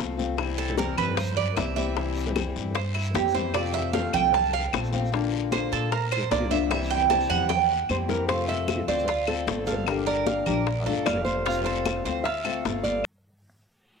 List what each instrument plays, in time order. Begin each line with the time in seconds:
0.00 upright bass C2, steel-string acoustic guitar F3 A3 C4 F4, high conga
0.17 steel-string acoustic guitar F3 A3 C4 F4, high conga, short guiro
0.37 steel-string acoustic guitar C3 E3 G3 C4 E4, high bongo, high conga, long guiro, claves
0.58 cuban tres A4, high bongo, high conga
0.77 steel-string acoustic guitar C3 E3 G3 C4 E4, cuban tres A#4, high bongo, high conga, short guiro
0.97 upright bass G2, cuban tres B4, high conga, low conga, short guiro, claves
1.17 cuban tres C5, muted steel-string acoustic guitar stroke, high bongo, high conga, low conga, long guiro
1.37 cuban tres D5, high bongo, high conga
1.56 upright bass C2, steel-string acoustic guitar E3 G3 C4 E4, cuban tres E5, high bongo, low bongo, high conga, short guiro, claves
1.76 steel-string acoustic guitar E3 G3 C4 E4, cuban tres E5, high bongo, high conga, short guiro
1.95 steel-string acoustic guitar C3 E3 G3 C4 E4, high bongo, high conga, long guiro
2.16 high bongo, high conga
2.35 steel-string acoustic guitar C3 E3 G3 C4 E4, high bongo, high conga, short guiro, claves
2.56 upright bass G2, high bongo, high conga, short guiro
2.75 cuban tres C5, muted steel-string acoustic guitar stroke, high bongo, high conga, long guiro
2.94 cuban tres E4, high bongo, high conga, claves
3.14 upright bass F2, steel-string acoustic guitar E3 G3 C4 E4, cuban tres G4, high bongo, low bongo, high conga, short guiro
3.34 steel-string acoustic guitar E3 G3 C4 E4, cuban tres C5, high conga, short guiro
3.54 steel-string acoustic guitar C3 F3 A3 C4 F4, cuban tres D5, high bongo, high conga, long guiro, claves
3.74 cuban tres E5, high bongo
3.93 steel-string acoustic guitar C3 F3 A3 C4 F4, cuban tres F5, high bongo, high conga, short guiro
4.13 upright bass C2, cuban tres G5, high conga, low conga, short guiro, claves
4.33 cuban tres A5, muted steel-string acoustic guitar stroke, high bongo, high conga, low conga, long guiro
4.53 cuban tres F5, high bongo, high conga
4.72 upright bass A#1, steel-string acoustic guitar F3 A3 C4 F4, high bongo, low bongo, high conga, short guiro, claves
4.92 steel-string acoustic guitar F3 A3 C4 F4, high bongo, high conga, short guiro
5.12 steel-string acoustic guitar D3 A#3 D4 F4, high bongo, high conga, long guiro
5.32 high bongo, high conga
5.51 steel-string acoustic guitar D3 A#3 D4 F4, cuban tres C5, high bongo, high conga, short guiro, claves
5.72 upright bass A#2, cuban tres A4, high bongo, high conga, short guiro
5.91 cuban tres A#4, muted steel-string acoustic guitar stroke, high bongo, high conga, long guiro
6.12 cuban tres C5, high bongo, high conga, claves
6.31 upright bass C2, steel-string acoustic guitar D3 A#3 D4 F4, cuban tres D5, high bongo, low bongo, high conga, short guiro
6.50 steel-string acoustic guitar A#3 D4 F4, cuban tres E5, high conga, short guiro
6.70 steel-string acoustic guitar C3 E3 G3 C4 E4, cuban tres E5, high bongo, long guiro, claves
6.90 cuban tres G5, high bongo, high conga
7.10 steel-string acoustic guitar C3 E3 G3 C4 E4, cuban tres A5, high bongo, high conga, short guiro
7.30 upright bass E2, cuban tres F#5, high conga, low conga, short guiro, claves
7.49 cuban tres G5, muted steel-string acoustic guitar stroke, high bongo, high conga, low conga, long guiro
7.71 high conga
7.89 upright bass F2, steel-string acoustic guitar E3 G3 C4 E4, nylon-string guitar C5, high conga, short guiro, claves
8.08 steel-string acoustic guitar E3 G3 C4 E4, nylon-string guitar A#4, low bongo, high conga, short guiro
8.28 steel-string acoustic guitar C3 A3 C4 F4, cuban tres F4, nylon-string guitar C5, high bongo, high conga, long guiro
8.48 cuban tres A4, nylon-string guitar E5, high bongo, high conga
8.68 high bongo, high conga, short guiro, claves
8.88 upright bass D2, steel-string acoustic guitar E3 A3 C4 F4, cuban tres C5, nylon-string guitar D5, high bongo, high conga, short guiro
9.07 cuban tres F4, muted steel-string acoustic guitar stroke, high bongo, high conga, long guiro
9.27 steel-string acoustic guitar A3 C4 F4, cuban tres A4, nylon-string guitar A4, high bongo, high conga, claves
9.47 upright bass G1, steel-string acoustic guitar D3 A3 C4 F4, high bongo, low bongo, high conga, short guiro
9.67 nylon-string guitar A4, cuban tres F5, high conga, short guiro
9.86 steel-string acoustic guitar D3 F3 A#3 D4 G4, nylon-string guitar A#4, high bongo, high conga, long guiro, claves
10.06 cuban tres A#4, nylon-string guitar D5, high bongo, high conga
10.26 cuban tres F5, high bongo, high conga, short guiro
10.46 upright bass A#1, steel-string acoustic guitar F3 A#3 D4 G4, cuban tres A#4, high conga, low conga, short guiro, claves
10.67 muted steel-string acoustic guitar stroke, high bongo, long guiro
10.86 upright bass G1, steel-string acoustic guitar A3 D4 F4, cuban tres A4, high bongo, high conga
11.05 upright bass F1, steel-string acoustic guitar F3 A3 D4 F4, nylon-string guitar D5, cuban tres F5, high bongo, low bongo, high conga, short guiro, claves
11.25 nylon-string guitar C5, high bongo, high conga, short guiro
11.46 steel-string acoustic guitar C3 A3 C4 F4, cuban tres F4, high bongo, high conga, long guiro
11.64 cuban tres A4, nylon-string guitar C5, high bongo, high conga
11.85 high bongo, high conga, short guiro, claves
12.05 upright bass D2, steel-string acoustic guitar E3 A3 C4 F4, cuban tres C5, high bongo, high conga, short guiro
12.24 cuban tres F4, nylon-string guitar E5, high bongo, high conga, long guiro
12.44 steel-string acoustic guitar A3 C4 F4, cuban tres A4, high bongo, high conga, claves
12.64 upright bass G1, steel-string acoustic guitar D3 A3 C4 F4, high bongo, low bongo, high conga, short guiro
12.83 nylon-string guitar D5, cuban tres F5, high conga, short guiro